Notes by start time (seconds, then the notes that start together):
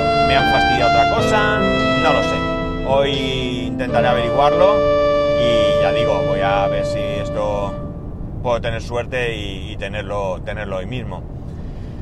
Already playing: D2 D3 A#3 F4 F5
0.39 D2 F4 G5
0.79 F5
1.17 C3 E3 A3 C4 E4 E5
1.58 G3
1.79 A3
2.01 E3 D4
2.22 E4
2.89 C3 A3
3.13 C4
3.88 D2 D5
3.97 D3
4.07 A3
4.17 F4